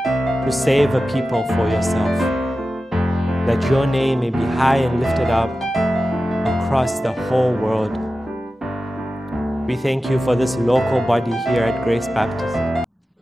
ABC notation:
X:1
M:2/4
L:1/16
Q:"Swing 16ths" 1/4=84
K:C
V:1 name="Grand piano"
e f2 e2 c e f- | f e2 d c4- | c6 z2 | z4 e f2 g |
e f2 e f2 e d | B8- | B6 z2 | z4 e f2 g |
e f2 e2 c e f |]
V:2 name="Grand piano" clef=bass
[C,,C,]2 [_B,CG]2 [G,,,G,,]2 [B,CG]2 | [F,,,F,,]2 [A,CF]2 [C,,C,]2 [A,CF]2 | [F,,,F,,]2 [A,CF]2 [C,,C,]2 [A,CF]2 | [E,,,E,,]2 [G,CG]2 [E,,,E,,]2 [G,CG]2 |
[F,,,F,,]2 [A,DF]2 [F,,,F,,]2 [A,DF]2 | [G,,,G,,]2 [G,DG]2 [D,,,D,,]2 [G,DG]2 | [G,,,G,,]2 [G,DG]2 [D,,,D,,]2 [G,DG]2 | [C,,C,]2 [G,CG]2 [G,,,G,,]2 [G,CG]2 |
[C,,C,]2 [_B,CG]2 [G,,,G,,]2 [E,,,E,,]2 |]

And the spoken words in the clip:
to save a people for yourself, that your name may be high and lifted up across the whole world. We thank you for this local body here at Grace Baptist.